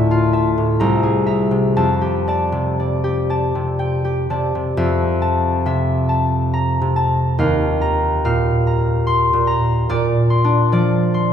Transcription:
0.00 0.83 D2 medium
0.00 0.57 A2 medium
0.00 0.32 E5 medium
0.00 0.83 F5 medium
0.00 0.32 A5 medium
0.11 0.83 F4 soft
0.33 1.26 E5 soft
0.33 0.83 A5 soft
0.58 0.84 A2 soft
0.80 1.80 C2 medium
0.80 1.25 A#5 medium
1.03 1.80 G#4 medium
1.26 1.80 E5 soft
1.26 1.80 A#5 soft
1.51 1.80 C3 soft
1.77 4.76 F2 medium
1.77 2.27 A5 medium
2.01 3.03 G4 soft
2.28 2.79 D5 soft
2.28 3.29 A5 soft
2.52 3.54 C3 soft
2.80 3.29 D5 soft
3.04 4.03 G4 soft
3.30 4.29 D5 soft
3.30 4.29 A5 soft
3.55 4.29 C3 soft
3.79 7.69 G5 soft
4.05 7.95 G4 soft
4.30 4.54 C3 soft
4.30 4.81 D5 soft
4.30 5.21 A5 soft
4.55 4.82 C3 soft
4.77 7.43 F2 medium
4.77 5.65 E5 medium
5.22 6.08 A5 medium
5.66 6.80 C3 soft
5.66 7.43 E5 medium
6.09 6.95 A5 soft
6.54 7.27 A#5 medium
6.81 7.43 C3 soft
6.96 7.43 A5 medium
7.39 9.91 D#2 medium
7.39 8.24 F5 medium
7.81 8.66 A#5 medium
8.25 9.32 A#2 soft
8.25 11.33 F5 medium
8.67 9.46 A#5 soft
9.07 9.76 C6 medium
9.33 9.88 A#2 medium
9.47 11.33 A#5 medium
9.89 11.33 A#2 medium
9.89 10.71 D5 medium
10.30 11.13 C6 medium
10.44 11.33 D4 medium
10.72 11.33 F3 medium
10.72 11.33 D5 medium
11.14 11.33 C6 medium

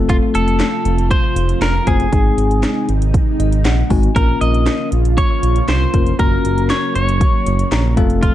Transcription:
0.00 0.19 F1 loud
0.00 2.10 C3 medium
0.00 2.10 F3 medium
0.00 0.65 A3 medium
0.00 2.10 A3 medium
0.00 0.65 C4 medium
0.00 0.65 F4 medium
0.00 2.10 F4 medium
0.00 0.65 A4 loud
0.09 0.16 F4 loud
0.09 kick loud
0.09 closed hi-hat medium
0.34 0.61 F1 loud
0.34 1.11 A4 loud
0.34 closed hi-hat medium
0.48 closed hi-hat soft
0.60 snare loud
0.60 clap medium
0.60 closed hi-hat medium
0.85 1.12 F1 loud
0.85 closed hi-hat medium
0.98 closed hi-hat medium
1.11 1.61 C5 loud
1.11 kick medium
1.11 closed hi-hat medium
1.36 1.54 F1 loud
1.36 closed hi-hat medium
1.49 closed hi-hat medium
1.61 1.79 F1 medium
1.61 1.88 A#4 loud
1.61 snare loud
1.61 clap loud
1.61 closed hi-hat medium
1.87 2.05 F#1 medium
1.87 2.06 A3 medium
1.87 2.06 C4 medium
1.87 2.06 F4 medium
1.87 2.85 G#4 medium
1.87 2.06 C5 medium
1.87 kick medium
1.87 closed hi-hat medium
2.00 closed hi-hat medium
2.13 2.30 G#1 loud
2.13 4.14 C3 medium
2.13 4.14 D#3 medium
2.13 2.88 G#3 medium
2.13 4.14 G#3 medium
2.13 2.88 C4 medium
2.13 2.88 D#4 medium
2.13 4.14 D#4 medium
2.13 2.88 G#4 medium
2.13 kick loud
2.13 closed hi-hat medium
2.38 2.65 G#1 loud
2.38 closed hi-hat medium
2.51 closed hi-hat soft
2.63 snare loud
2.63 clap medium
2.63 closed hi-hat medium
2.89 3.16 G#1 loud
2.89 closed hi-hat medium
3.02 closed hi-hat medium
3.14 kick medium
3.14 closed hi-hat medium
3.40 3.67 G#1 loud
3.40 3.63 D#5 medium
3.40 closed hi-hat medium
3.52 closed hi-hat medium
3.65 3.83 A#1 medium
3.65 3.89 F#5 medium
3.65 snare loud
3.65 clap loud
3.65 closed hi-hat medium
3.90 4.08 G#1 medium
3.90 4.09 G#3 medium
3.90 4.09 C4 medium
3.90 4.09 D#4 medium
3.90 4.09 F#4 loud
3.90 4.14 G#5 medium
3.90 kick medium
3.90 open hi-hat medium
4.03 closed hi-hat medium
4.16 4.34 A#1 loud
4.16 6.17 C#3 medium
4.16 6.17 F3 medium
4.16 4.91 A#3 medium
4.16 7.94 A#3 medium
4.16 4.91 C#4 medium
4.16 4.91 F4 medium
4.16 6.17 F4 medium
4.16 4.91 A#4 medium
4.16 4.41 A#4 loud
4.16 kick loud
4.16 closed hi-hat medium
4.41 4.68 A#1 loud
4.41 4.89 D#5 loud
4.41 closed hi-hat medium
4.54 closed hi-hat soft
4.66 snare loud
4.66 clap medium
4.66 closed hi-hat medium
4.92 5.19 A#1 loud
4.92 closed hi-hat medium
5.05 closed hi-hat medium
5.17 5.68 C#5 loud
5.17 kick medium
5.17 closed hi-hat medium
5.43 5.61 A#1 loud
5.43 closed hi-hat loud
5.56 closed hi-hat medium
5.68 5.86 C2 loud
5.68 6.19 C5 loud
5.68 snare loud
5.68 clap loud
5.68 closed hi-hat medium
5.94 6.12 F1 medium
5.94 6.13 A#3 medium
5.94 6.13 C#4 medium
5.94 6.13 F4 medium
5.94 6.13 A#4 medium
5.94 kick medium
5.94 closed hi-hat medium
6.06 closed hi-hat medium
6.19 6.37 F#1 loud
6.19 7.96 C#3 medium
6.19 7.96 F#3 medium
6.19 6.94 A#3 medium
6.19 6.94 C#4 medium
6.19 6.94 F#4 medium
6.19 7.96 F#4 medium
6.19 6.94 A#4 medium
6.19 6.70 A#4 loud
6.19 kick loud
6.19 closed hi-hat medium
6.45 6.71 F#1 loud
6.45 closed hi-hat medium
6.58 closed hi-hat soft
6.70 6.94 C#5 loud
6.70 snare loud
6.70 clap medium
6.70 closed hi-hat medium
6.95 7.22 F#1 loud
6.95 7.93 C#5 loud
6.95 closed hi-hat medium
7.09 closed hi-hat medium
7.21 kick medium
7.21 closed hi-hat medium
7.46 7.64 F#1 loud
7.46 closed hi-hat medium
7.59 closed hi-hat medium
7.72 7.99 A#1 medium
7.72 7.95 A#5 medium
7.72 snare loud
7.72 clap loud
7.72 closed hi-hat medium
7.97 8.33 F1 loud
7.97 8.35 C3 medium
7.97 8.35 F3 medium
7.97 8.35 A3 medium
7.97 8.35 C4 medium
7.97 8.35 F4 medium
7.97 8.35 A4 loud
7.97 8.21 F5 medium
7.97 kick medium
7.97 closed hi-hat medium
8.10 closed hi-hat medium
8.23 8.35 F4 medium
8.23 kick loud
8.23 closed hi-hat medium

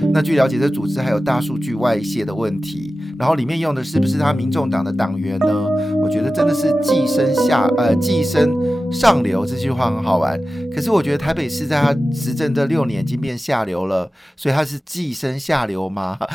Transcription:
0.02 3.91 D#3 medium
0.02 3.91 G3 soft
0.02 3.91 D4 medium
3.95 5.38 G#2 medium
3.95 5.39 G3 soft
3.95 5.39 C4 medium
5.41 6.37 D#4 medium
5.41 6.43 D#5 loud
6.39 6.87 D4 medium
6.39 6.91 D5 medium
6.88 7.36 C4 medium
6.88 7.40 C5 medium
7.38 7.88 B3 medium
7.38 8.35 B4 medium
7.88 9.32 G2 medium
7.88 9.32 F3 soft
7.88 8.38 B3 medium
8.36 9.82 B3 medium
8.36 9.80 B4 medium
11.82 13.25 C3 medium
11.82 13.26 D#3 soft
11.82 13.26 A#3 medium

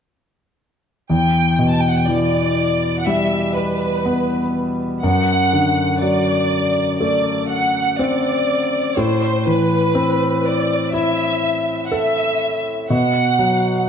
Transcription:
1.10 4.99 E2 soft
1.10 1.69 G5 medium
1.59 3.52 B2 soft
1.72 1.81 A5 medium
1.80 1.90 G5 medium
1.89 1.99 F#5 medium
1.98 2.07 G5 medium
2.08 4.01 E3 soft
2.08 2.99 D5 medium
2.99 3.06 F#5 soft
3.06 4.99 G3 soft
3.06 3.55 E5 medium
3.55 4.50 B4 medium
4.06 5.01 B3 soft
5.03 8.93 F#2 soft
5.03 5.97 F#5 medium
5.53 7.45 D3 soft
6.02 7.94 F#3 soft
6.02 6.99 D5 medium
7.00 8.93 A3 soft
7.00 7.46 D5 medium
7.50 7.98 F#5 medium
7.99 8.94 C4 soft
7.99 8.97 D5 medium
8.97 12.86 A2 soft
8.97 9.46 C5 medium
9.47 11.39 E3 soft
9.47 10.45 B4 medium
9.95 11.88 C4 soft
10.46 10.94 D5 medium
10.94 12.86 E4 soft
10.94 11.81 E5 medium
11.86 11.92 F#5 soft
11.92 12.87 A4 soft
11.92 12.67 E5 medium
12.90 13.88 B2 soft
12.90 13.85 F#5 medium
13.39 13.88 F#3 soft

